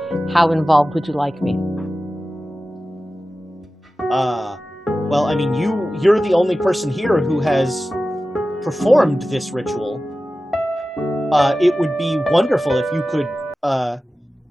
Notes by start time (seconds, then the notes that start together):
Already playing: A#4 B4 C#5
0.11 F#2 D#3 F#3 B4
1.41 F#2 D#3 F#3
3.99 F#4
4.87 G#2 D#3 B3 G#4
5.30 A#4
6.18 G#4
6.60 G#4
7.04 F#2 F#3 A#3 A#4
7.47 F#4
7.91 F#4
8.35 G#4
8.79 C#3 F#3 G#3 F#4
9.66 G#4
10.53 E5
10.96 D3 A3 F#4
11.39 D5
12.26 D5
12.70 B4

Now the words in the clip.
How involved would you like me? Uh, well, I mean, you you're the only person here who has performed this ritual. Uh, it would be wonderful if you could uh,